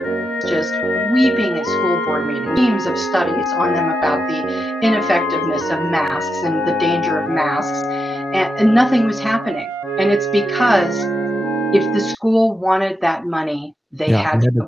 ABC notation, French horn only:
X:1
M:3/4
L:1/8
Q:1/4=75
K:Db
V:1 name="French horn"
B, B, B, B, B, B, | C C C C C C | D2 E D C2 | D2 D3 z |
z2 A,2 B,2 |]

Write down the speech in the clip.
just weeping at school board meetings, teams of studies on them about the ineffectiveness of masks and the danger of masks, and, and nothing was happening. And it's because if the school wanted that money, they yeah, had, to, comply.